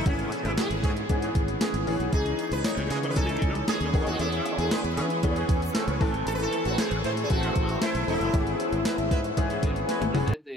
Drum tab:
HH |xxxxxxxxxxxxxxox|xxxxxxxxxxxxxxox|xxxxxxxxxxxxxxox|xxxxxxxxxxxxxxox|
TB |----x-------x---|----x-------x---|----x-------x---|----x-------x---|
SD |----o-------o---|----o-------o---|----o-------o---|----o-------o---|
T1 |----------------|----------------|----------------|----------------|
T2 |----------------|----------------|----------------|----------------|
FT |----------------|----------------|----------------|----------------|
BD |o-----o-o-o-----|o-------o-o---o-|--------o-o---o-|--------o-o-----|

HH |xxxxxxxxxxxxxxox|
TB |----x-----------|
SD |----o-------o---|
T1 |-------------o--|
T2 |--------------o-|
FT |---------------o|
BD |o-----o-o-o-----|